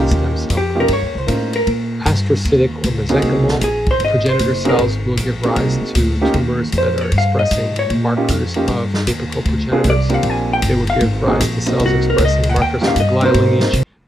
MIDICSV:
0, 0, Header, 1, 6, 480
1, 0, Start_track
1, 0, Tempo, 389358
1, 143, Time_signature, 4, 2, 24, 8
1, 17051, End_track
2, 0, Start_track
2, 0, Title_t, "Hollow-body jazz guitar"
2, 0, Program_c, 0, 26
2, 706, Note_on_c, 0, 67, 61
2, 970, Note_off_c, 0, 67, 0
2, 989, Note_on_c, 0, 70, 81
2, 1125, Note_off_c, 0, 70, 0
2, 1146, Note_on_c, 0, 73, 75
2, 1454, Note_off_c, 0, 73, 0
2, 1454, Note_on_c, 0, 72, 81
2, 1916, Note_off_c, 0, 72, 0
2, 1920, Note_on_c, 0, 70, 63
2, 2071, Note_off_c, 0, 70, 0
2, 4487, Note_on_c, 0, 68, 58
2, 4781, Note_off_c, 0, 68, 0
2, 4818, Note_on_c, 0, 72, 85
2, 4962, Note_off_c, 0, 72, 0
2, 4987, Note_on_c, 0, 75, 90
2, 5272, Note_off_c, 0, 75, 0
2, 5290, Note_on_c, 0, 72, 73
2, 5723, Note_off_c, 0, 72, 0
2, 5784, Note_on_c, 0, 70, 69
2, 5925, Note_off_c, 0, 70, 0
2, 8357, Note_on_c, 0, 72, 68
2, 8644, Note_off_c, 0, 72, 0
2, 8644, Note_on_c, 0, 73, 78
2, 8794, Note_off_c, 0, 73, 0
2, 8851, Note_on_c, 0, 77, 76
2, 9105, Note_off_c, 0, 77, 0
2, 9110, Note_on_c, 0, 75, 84
2, 9551, Note_off_c, 0, 75, 0
2, 9604, Note_on_c, 0, 73, 81
2, 9754, Note_off_c, 0, 73, 0
2, 12202, Note_on_c, 0, 74, 71
2, 12501, Note_off_c, 0, 74, 0
2, 12501, Note_on_c, 0, 77, 84
2, 12643, Note_off_c, 0, 77, 0
2, 12694, Note_on_c, 0, 80, 89
2, 12965, Note_off_c, 0, 80, 0
2, 12987, Note_on_c, 0, 79, 80
2, 13411, Note_off_c, 0, 79, 0
2, 13434, Note_on_c, 0, 77, 86
2, 13530, Note_off_c, 0, 77, 0
2, 14617, Note_on_c, 0, 66, 72
2, 14887, Note_off_c, 0, 66, 0
2, 14914, Note_on_c, 0, 70, 85
2, 15050, Note_off_c, 0, 70, 0
2, 15099, Note_on_c, 0, 75, 84
2, 15404, Note_off_c, 0, 75, 0
2, 15404, Note_on_c, 0, 78, 86
2, 15535, Note_off_c, 0, 78, 0
2, 15555, Note_on_c, 0, 79, 85
2, 15835, Note_off_c, 0, 79, 0
2, 15872, Note_on_c, 0, 77, 88
2, 16009, Note_off_c, 0, 77, 0
2, 16025, Note_on_c, 0, 75, 71
2, 16310, Note_off_c, 0, 75, 0
2, 16341, Note_on_c, 0, 72, 89
2, 17051, Note_off_c, 0, 72, 0
2, 17051, End_track
3, 0, Start_track
3, 0, Title_t, "Grand piano"
3, 0, Program_c, 1, 0
3, 0, Note_on_c, 1, 58, 62
3, 0, Note_on_c, 1, 61, 56
3, 0, Note_on_c, 1, 63, 58
3, 0, Note_on_c, 1, 65, 58
3, 0, Note_on_c, 1, 67, 68
3, 584, Note_off_c, 1, 61, 0
3, 585, Note_off_c, 1, 58, 0
3, 587, Note_off_c, 1, 67, 0
3, 589, Note_off_c, 1, 63, 0
3, 589, Note_off_c, 1, 65, 0
3, 925, Note_on_c, 1, 61, 60
3, 930, Note_on_c, 1, 58, 57
3, 930, Note_on_c, 1, 63, 61
3, 933, Note_on_c, 1, 65, 54
3, 934, Note_on_c, 1, 67, 76
3, 1081, Note_off_c, 1, 61, 0
3, 1084, Note_off_c, 1, 58, 0
3, 1084, Note_off_c, 1, 63, 0
3, 1085, Note_off_c, 1, 65, 0
3, 1086, Note_off_c, 1, 67, 0
3, 1563, Note_on_c, 1, 58, 49
3, 1568, Note_on_c, 1, 63, 42
3, 1569, Note_on_c, 1, 61, 43
3, 1569, Note_on_c, 1, 65, 50
3, 1573, Note_on_c, 1, 70, 63
3, 1856, Note_off_c, 1, 58, 0
3, 1858, Note_off_c, 1, 63, 0
3, 1859, Note_off_c, 1, 61, 0
3, 1859, Note_off_c, 1, 65, 0
3, 1861, Note_off_c, 1, 70, 0
3, 3813, Note_on_c, 1, 58, 70
3, 3815, Note_on_c, 1, 60, 68
3, 3816, Note_on_c, 1, 63, 68
3, 3821, Note_on_c, 1, 66, 69
3, 3827, Note_on_c, 1, 68, 79
3, 4431, Note_off_c, 1, 58, 0
3, 4431, Note_off_c, 1, 60, 0
3, 4432, Note_off_c, 1, 63, 0
3, 4434, Note_off_c, 1, 66, 0
3, 4437, Note_off_c, 1, 68, 0
3, 5726, Note_on_c, 1, 58, 68
3, 5732, Note_on_c, 1, 63, 65
3, 5733, Note_on_c, 1, 60, 68
3, 5736, Note_on_c, 1, 68, 77
3, 5738, Note_on_c, 1, 66, 64
3, 5884, Note_off_c, 1, 58, 0
3, 5887, Note_off_c, 1, 60, 0
3, 5887, Note_off_c, 1, 63, 0
3, 5889, Note_off_c, 1, 68, 0
3, 5890, Note_off_c, 1, 66, 0
3, 6701, Note_on_c, 1, 58, 60
3, 6707, Note_on_c, 1, 66, 55
3, 6709, Note_on_c, 1, 60, 49
3, 6712, Note_on_c, 1, 63, 53
3, 6712, Note_on_c, 1, 68, 58
3, 7314, Note_off_c, 1, 58, 0
3, 7317, Note_off_c, 1, 66, 0
3, 7318, Note_off_c, 1, 60, 0
3, 7320, Note_off_c, 1, 63, 0
3, 7320, Note_off_c, 1, 68, 0
3, 7661, Note_on_c, 1, 63, 66
3, 7662, Note_on_c, 1, 58, 71
3, 7665, Note_on_c, 1, 67, 84
3, 7667, Note_on_c, 1, 61, 65
3, 7668, Note_on_c, 1, 65, 60
3, 7811, Note_off_c, 1, 63, 0
3, 7812, Note_off_c, 1, 58, 0
3, 7813, Note_off_c, 1, 67, 0
3, 7814, Note_off_c, 1, 61, 0
3, 7814, Note_off_c, 1, 65, 0
3, 10065, Note_on_c, 1, 63, 62
3, 10067, Note_on_c, 1, 61, 57
3, 10068, Note_on_c, 1, 67, 71
3, 10069, Note_on_c, 1, 58, 64
3, 10072, Note_on_c, 1, 65, 64
3, 10213, Note_off_c, 1, 61, 0
3, 10213, Note_off_c, 1, 63, 0
3, 10214, Note_off_c, 1, 58, 0
3, 10214, Note_off_c, 1, 67, 0
3, 10216, Note_off_c, 1, 65, 0
3, 10551, Note_on_c, 1, 58, 62
3, 10552, Note_on_c, 1, 63, 52
3, 10553, Note_on_c, 1, 65, 56
3, 10555, Note_on_c, 1, 61, 59
3, 10558, Note_on_c, 1, 67, 67
3, 10696, Note_off_c, 1, 58, 0
3, 10696, Note_off_c, 1, 63, 0
3, 10697, Note_off_c, 1, 61, 0
3, 10697, Note_off_c, 1, 65, 0
3, 10699, Note_off_c, 1, 67, 0
3, 11975, Note_on_c, 1, 58, 63
3, 11977, Note_on_c, 1, 62, 64
3, 11984, Note_on_c, 1, 60, 61
3, 11984, Note_on_c, 1, 65, 62
3, 11992, Note_on_c, 1, 68, 76
3, 12127, Note_off_c, 1, 58, 0
3, 12129, Note_off_c, 1, 62, 0
3, 12132, Note_off_c, 1, 60, 0
3, 12132, Note_off_c, 1, 65, 0
3, 12136, Note_off_c, 1, 68, 0
3, 12443, Note_on_c, 1, 58, 65
3, 12445, Note_on_c, 1, 60, 56
3, 12451, Note_on_c, 1, 65, 54
3, 12454, Note_on_c, 1, 62, 51
3, 12455, Note_on_c, 1, 67, 62
3, 13065, Note_off_c, 1, 58, 0
3, 13066, Note_off_c, 1, 60, 0
3, 13069, Note_off_c, 1, 65, 0
3, 13070, Note_off_c, 1, 62, 0
3, 13071, Note_off_c, 1, 67, 0
3, 13893, Note_on_c, 1, 60, 68
3, 13895, Note_on_c, 1, 58, 73
3, 13899, Note_on_c, 1, 63, 74
3, 13899, Note_on_c, 1, 66, 69
3, 13899, Note_on_c, 1, 68, 80
3, 14047, Note_off_c, 1, 58, 0
3, 14047, Note_off_c, 1, 60, 0
3, 14049, Note_off_c, 1, 63, 0
3, 14049, Note_off_c, 1, 68, 0
3, 14050, Note_off_c, 1, 66, 0
3, 14375, Note_on_c, 1, 58, 65
3, 14380, Note_on_c, 1, 60, 60
3, 14386, Note_on_c, 1, 63, 53
3, 14389, Note_on_c, 1, 70, 65
3, 14390, Note_on_c, 1, 66, 53
3, 14991, Note_off_c, 1, 58, 0
3, 14994, Note_off_c, 1, 60, 0
3, 14997, Note_off_c, 1, 63, 0
3, 14998, Note_off_c, 1, 70, 0
3, 14999, Note_off_c, 1, 66, 0
3, 15793, Note_on_c, 1, 58, 67
3, 15793, Note_on_c, 1, 65, 64
3, 15794, Note_on_c, 1, 61, 65
3, 15798, Note_on_c, 1, 63, 63
3, 15803, Note_on_c, 1, 67, 78
3, 15956, Note_off_c, 1, 58, 0
3, 15956, Note_off_c, 1, 65, 0
3, 15957, Note_off_c, 1, 61, 0
3, 15959, Note_off_c, 1, 63, 0
3, 15962, Note_off_c, 1, 67, 0
3, 16290, Note_on_c, 1, 58, 70
3, 16295, Note_on_c, 1, 60, 66
3, 16297, Note_on_c, 1, 63, 58
3, 16303, Note_on_c, 1, 70, 75
3, 16305, Note_on_c, 1, 66, 60
3, 16908, Note_off_c, 1, 58, 0
3, 16911, Note_off_c, 1, 60, 0
3, 16912, Note_off_c, 1, 63, 0
3, 16915, Note_off_c, 1, 70, 0
3, 16916, Note_off_c, 1, 66, 0
3, 17051, End_track
4, 0, Start_track
4, 0, Title_t, "Upright bass"
4, 0, Program_c, 2, 32
4, 134, Note_on_c, 2, 39, 81
4, 604, Note_off_c, 2, 39, 0
4, 612, Note_on_c, 2, 41, 68
4, 1084, Note_off_c, 2, 41, 0
4, 1091, Note_on_c, 2, 43, 67
4, 1256, Note_on_c, 2, 39, 53
4, 1275, Note_off_c, 2, 43, 0
4, 1410, Note_off_c, 2, 39, 0
4, 1417, Note_on_c, 2, 37, 66
4, 1566, Note_off_c, 2, 37, 0
4, 1574, Note_on_c, 2, 45, 77
4, 2045, Note_off_c, 2, 45, 0
4, 2059, Note_on_c, 2, 46, 73
4, 2528, Note_off_c, 2, 46, 0
4, 2537, Note_on_c, 2, 43, 69
4, 3007, Note_off_c, 2, 43, 0
4, 3020, Note_on_c, 2, 39, 69
4, 3489, Note_off_c, 2, 39, 0
4, 3496, Note_on_c, 2, 37, 76
4, 3967, Note_off_c, 2, 37, 0
4, 3976, Note_on_c, 2, 36, 77
4, 4444, Note_off_c, 2, 36, 0
4, 4452, Note_on_c, 2, 34, 78
4, 4921, Note_off_c, 2, 34, 0
4, 4929, Note_on_c, 2, 32, 69
4, 5404, Note_off_c, 2, 32, 0
4, 5416, Note_on_c, 2, 30, 73
4, 5887, Note_off_c, 2, 30, 0
4, 5894, Note_on_c, 2, 32, 74
4, 6366, Note_off_c, 2, 32, 0
4, 6381, Note_on_c, 2, 34, 75
4, 6846, Note_off_c, 2, 34, 0
4, 6854, Note_on_c, 2, 36, 79
4, 7151, Note_off_c, 2, 36, 0
4, 7337, Note_on_c, 2, 38, 76
4, 7807, Note_off_c, 2, 38, 0
4, 7815, Note_on_c, 2, 39, 83
4, 8286, Note_off_c, 2, 39, 0
4, 8293, Note_on_c, 2, 41, 78
4, 8765, Note_off_c, 2, 41, 0
4, 8775, Note_on_c, 2, 43, 81
4, 9246, Note_off_c, 2, 43, 0
4, 9260, Note_on_c, 2, 44, 86
4, 9729, Note_off_c, 2, 44, 0
4, 9738, Note_on_c, 2, 46, 79
4, 10208, Note_off_c, 2, 46, 0
4, 10218, Note_on_c, 2, 41, 75
4, 10687, Note_off_c, 2, 41, 0
4, 10697, Note_on_c, 2, 43, 76
4, 11167, Note_off_c, 2, 43, 0
4, 11177, Note_on_c, 2, 39, 73
4, 11647, Note_off_c, 2, 39, 0
4, 11652, Note_on_c, 2, 38, 79
4, 11950, Note_off_c, 2, 38, 0
4, 12133, Note_on_c, 2, 36, 83
4, 12605, Note_off_c, 2, 36, 0
4, 12611, Note_on_c, 2, 34, 73
4, 13084, Note_off_c, 2, 34, 0
4, 13098, Note_on_c, 2, 31, 86
4, 13567, Note_off_c, 2, 31, 0
4, 13577, Note_on_c, 2, 32, 83
4, 14047, Note_off_c, 2, 32, 0
4, 14057, Note_on_c, 2, 34, 79
4, 14527, Note_off_c, 2, 34, 0
4, 14540, Note_on_c, 2, 36, 82
4, 15009, Note_off_c, 2, 36, 0
4, 15016, Note_on_c, 2, 37, 92
4, 15484, Note_off_c, 2, 37, 0
4, 15491, Note_on_c, 2, 39, 83
4, 15964, Note_off_c, 2, 39, 0
4, 15974, Note_on_c, 2, 43, 81
4, 16441, Note_off_c, 2, 43, 0
4, 16448, Note_on_c, 2, 44, 82
4, 16923, Note_off_c, 2, 44, 0
4, 16928, Note_on_c, 2, 48, 84
4, 17051, Note_off_c, 2, 48, 0
4, 17051, End_track
5, 0, Start_track
5, 0, Title_t, "Muted upright bass strokes"
5, 7163, Note_on_c, 9, 29, 41
5, 7286, Note_off_c, 9, 29, 0
5, 11959, Note_on_c, 9, 29, 43
5, 12082, Note_off_c, 9, 29, 0
5, 17051, End_track
6, 0, Start_track
6, 0, Title_t, "Drums"
6, 137, Note_on_c, 9, 36, 20
6, 139, Note_on_c, 9, 51, 46
6, 260, Note_off_c, 9, 36, 0
6, 262, Note_off_c, 9, 51, 0
6, 615, Note_on_c, 9, 44, 50
6, 615, Note_on_c, 9, 51, 61
6, 618, Note_on_c, 9, 36, 25
6, 738, Note_off_c, 9, 44, 0
6, 738, Note_off_c, 9, 51, 0
6, 741, Note_off_c, 9, 36, 0
6, 1088, Note_on_c, 9, 51, 60
6, 1098, Note_on_c, 9, 36, 18
6, 1211, Note_off_c, 9, 51, 0
6, 1221, Note_off_c, 9, 36, 0
6, 1580, Note_on_c, 9, 36, 20
6, 1580, Note_on_c, 9, 44, 46
6, 1580, Note_on_c, 9, 51, 65
6, 1703, Note_off_c, 9, 36, 0
6, 1703, Note_off_c, 9, 44, 0
6, 1703, Note_off_c, 9, 51, 0
6, 1888, Note_on_c, 9, 51, 46
6, 2012, Note_off_c, 9, 51, 0
6, 2058, Note_on_c, 9, 51, 46
6, 2060, Note_on_c, 9, 36, 17
6, 2181, Note_off_c, 9, 51, 0
6, 2183, Note_off_c, 9, 36, 0
6, 2540, Note_on_c, 9, 44, 47
6, 2540, Note_on_c, 9, 51, 66
6, 2541, Note_on_c, 9, 36, 17
6, 2663, Note_off_c, 9, 44, 0
6, 2663, Note_off_c, 9, 51, 0
6, 2664, Note_off_c, 9, 36, 0
6, 3023, Note_on_c, 9, 36, 18
6, 3024, Note_on_c, 9, 51, 51
6, 3146, Note_off_c, 9, 36, 0
6, 3147, Note_off_c, 9, 51, 0
6, 3496, Note_on_c, 9, 44, 52
6, 3496, Note_on_c, 9, 51, 65
6, 3502, Note_on_c, 9, 36, 19
6, 3619, Note_off_c, 9, 44, 0
6, 3619, Note_off_c, 9, 51, 0
6, 3625, Note_off_c, 9, 36, 0
6, 3808, Note_on_c, 9, 51, 44
6, 3931, Note_off_c, 9, 51, 0
6, 3970, Note_on_c, 9, 51, 52
6, 3978, Note_on_c, 9, 36, 16
6, 4094, Note_off_c, 9, 51, 0
6, 4101, Note_off_c, 9, 36, 0
6, 4290, Note_on_c, 9, 38, 41
6, 4413, Note_off_c, 9, 38, 0
6, 4453, Note_on_c, 9, 44, 45
6, 4453, Note_on_c, 9, 51, 59
6, 4457, Note_on_c, 9, 36, 18
6, 4577, Note_off_c, 9, 44, 0
6, 4577, Note_off_c, 9, 51, 0
6, 4581, Note_off_c, 9, 36, 0
6, 4764, Note_on_c, 9, 51, 40
6, 4770, Note_on_c, 9, 36, 53
6, 4887, Note_off_c, 9, 51, 0
6, 4893, Note_off_c, 9, 36, 0
6, 4928, Note_on_c, 9, 51, 52
6, 4937, Note_on_c, 9, 36, 23
6, 5052, Note_off_c, 9, 51, 0
6, 5060, Note_off_c, 9, 36, 0
6, 5250, Note_on_c, 9, 51, 45
6, 5373, Note_off_c, 9, 51, 0
6, 5415, Note_on_c, 9, 44, 49
6, 5415, Note_on_c, 9, 51, 67
6, 5421, Note_on_c, 9, 36, 18
6, 5538, Note_off_c, 9, 44, 0
6, 5538, Note_off_c, 9, 51, 0
6, 5544, Note_off_c, 9, 36, 0
6, 5733, Note_on_c, 9, 51, 45
6, 5857, Note_off_c, 9, 51, 0
6, 5900, Note_on_c, 9, 51, 50
6, 5902, Note_on_c, 9, 36, 16
6, 6023, Note_off_c, 9, 51, 0
6, 6025, Note_off_c, 9, 36, 0
6, 6378, Note_on_c, 9, 44, 57
6, 6378, Note_on_c, 9, 51, 70
6, 6383, Note_on_c, 9, 36, 19
6, 6501, Note_off_c, 9, 44, 0
6, 6501, Note_off_c, 9, 51, 0
6, 6506, Note_off_c, 9, 36, 0
6, 6698, Note_on_c, 9, 51, 42
6, 6821, Note_off_c, 9, 51, 0
6, 6856, Note_on_c, 9, 51, 55
6, 6862, Note_on_c, 9, 36, 22
6, 6979, Note_off_c, 9, 51, 0
6, 6985, Note_off_c, 9, 36, 0
6, 7334, Note_on_c, 9, 44, 57
6, 7334, Note_on_c, 9, 51, 69
6, 7340, Note_on_c, 9, 36, 22
6, 7458, Note_off_c, 9, 44, 0
6, 7458, Note_off_c, 9, 51, 0
6, 7464, Note_off_c, 9, 36, 0
6, 7812, Note_on_c, 9, 51, 54
6, 7819, Note_on_c, 9, 36, 18
6, 7936, Note_off_c, 9, 51, 0
6, 7943, Note_off_c, 9, 36, 0
6, 8287, Note_on_c, 9, 44, 44
6, 8287, Note_on_c, 9, 51, 57
6, 8298, Note_on_c, 9, 36, 19
6, 8411, Note_off_c, 9, 44, 0
6, 8411, Note_off_c, 9, 51, 0
6, 8421, Note_off_c, 9, 36, 0
6, 8601, Note_on_c, 9, 51, 40
6, 8724, Note_off_c, 9, 51, 0
6, 8774, Note_on_c, 9, 51, 58
6, 8779, Note_on_c, 9, 36, 22
6, 8897, Note_off_c, 9, 51, 0
6, 8903, Note_off_c, 9, 36, 0
6, 9258, Note_on_c, 9, 44, 54
6, 9258, Note_on_c, 9, 51, 68
6, 9262, Note_on_c, 9, 36, 23
6, 9381, Note_off_c, 9, 44, 0
6, 9381, Note_off_c, 9, 51, 0
6, 9385, Note_off_c, 9, 36, 0
6, 9565, Note_on_c, 9, 51, 48
6, 9688, Note_off_c, 9, 51, 0
6, 9739, Note_on_c, 9, 51, 47
6, 9742, Note_on_c, 9, 36, 19
6, 9862, Note_off_c, 9, 51, 0
6, 9865, Note_off_c, 9, 36, 0
6, 10213, Note_on_c, 9, 44, 58
6, 10213, Note_on_c, 9, 51, 66
6, 10221, Note_on_c, 9, 36, 25
6, 10336, Note_off_c, 9, 44, 0
6, 10336, Note_off_c, 9, 51, 0
6, 10344, Note_off_c, 9, 36, 0
6, 10529, Note_on_c, 9, 51, 41
6, 10652, Note_off_c, 9, 51, 0
6, 10696, Note_on_c, 9, 51, 53
6, 10703, Note_on_c, 9, 36, 21
6, 10819, Note_off_c, 9, 51, 0
6, 10826, Note_off_c, 9, 36, 0
6, 11019, Note_on_c, 9, 38, 49
6, 11142, Note_off_c, 9, 38, 0
6, 11180, Note_on_c, 9, 44, 63
6, 11180, Note_on_c, 9, 51, 71
6, 11181, Note_on_c, 9, 36, 21
6, 11304, Note_off_c, 9, 44, 0
6, 11304, Note_off_c, 9, 51, 0
6, 11305, Note_off_c, 9, 36, 0
6, 11492, Note_on_c, 9, 51, 49
6, 11615, Note_off_c, 9, 51, 0
6, 11655, Note_on_c, 9, 51, 50
6, 11658, Note_on_c, 9, 36, 23
6, 11779, Note_off_c, 9, 51, 0
6, 11781, Note_off_c, 9, 36, 0
6, 12131, Note_on_c, 9, 44, 52
6, 12131, Note_on_c, 9, 51, 60
6, 12138, Note_on_c, 9, 36, 22
6, 12254, Note_off_c, 9, 44, 0
6, 12254, Note_off_c, 9, 51, 0
6, 12261, Note_off_c, 9, 36, 0
6, 12445, Note_on_c, 9, 51, 43
6, 12569, Note_off_c, 9, 51, 0
6, 12610, Note_on_c, 9, 51, 56
6, 12617, Note_on_c, 9, 36, 22
6, 12733, Note_off_c, 9, 51, 0
6, 12741, Note_off_c, 9, 36, 0
6, 13093, Note_on_c, 9, 44, 61
6, 13093, Note_on_c, 9, 51, 77
6, 13098, Note_on_c, 9, 36, 18
6, 13216, Note_off_c, 9, 44, 0
6, 13216, Note_off_c, 9, 51, 0
6, 13221, Note_off_c, 9, 36, 0
6, 13402, Note_on_c, 9, 51, 48
6, 13525, Note_off_c, 9, 51, 0
6, 13568, Note_on_c, 9, 51, 53
6, 13579, Note_on_c, 9, 36, 17
6, 13691, Note_off_c, 9, 51, 0
6, 13702, Note_off_c, 9, 36, 0
6, 14060, Note_on_c, 9, 44, 65
6, 14060, Note_on_c, 9, 51, 74
6, 14061, Note_on_c, 9, 36, 17
6, 14183, Note_off_c, 9, 44, 0
6, 14183, Note_off_c, 9, 51, 0
6, 14185, Note_off_c, 9, 36, 0
6, 14379, Note_on_c, 9, 51, 46
6, 14502, Note_off_c, 9, 51, 0
6, 14542, Note_on_c, 9, 51, 52
6, 14544, Note_on_c, 9, 36, 18
6, 14665, Note_off_c, 9, 51, 0
6, 14667, Note_off_c, 9, 36, 0
6, 15017, Note_on_c, 9, 44, 49
6, 15017, Note_on_c, 9, 51, 73
6, 15020, Note_on_c, 9, 36, 21
6, 15140, Note_off_c, 9, 44, 0
6, 15140, Note_off_c, 9, 51, 0
6, 15143, Note_off_c, 9, 36, 0
6, 15329, Note_on_c, 9, 51, 54
6, 15452, Note_off_c, 9, 51, 0
6, 15484, Note_on_c, 9, 51, 51
6, 15495, Note_on_c, 9, 36, 16
6, 15607, Note_off_c, 9, 51, 0
6, 15619, Note_off_c, 9, 36, 0
6, 15812, Note_on_c, 9, 38, 52
6, 15936, Note_off_c, 9, 38, 0
6, 15976, Note_on_c, 9, 36, 18
6, 15976, Note_on_c, 9, 44, 53
6, 15976, Note_on_c, 9, 51, 62
6, 16099, Note_off_c, 9, 44, 0
6, 16099, Note_off_c, 9, 51, 0
6, 16100, Note_off_c, 9, 36, 0
6, 16284, Note_on_c, 9, 51, 44
6, 16407, Note_off_c, 9, 51, 0
6, 16449, Note_on_c, 9, 51, 59
6, 16453, Note_on_c, 9, 36, 19
6, 16572, Note_off_c, 9, 51, 0
6, 16577, Note_off_c, 9, 36, 0
6, 16763, Note_on_c, 9, 38, 61
6, 16886, Note_off_c, 9, 38, 0
6, 16931, Note_on_c, 9, 44, 63
6, 16931, Note_on_c, 9, 51, 72
6, 16934, Note_on_c, 9, 36, 23
6, 17051, Note_off_c, 9, 36, 0
6, 17051, Note_off_c, 9, 44, 0
6, 17051, Note_off_c, 9, 51, 0
6, 17051, End_track
0, 0, End_of_file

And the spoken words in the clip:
the stem cell pool astrocytic or mesenchymal progenitor cells will give rise to tumors that are expressing markers of apical progenitors. They will give rise to cells expressing markers of the glial lineage,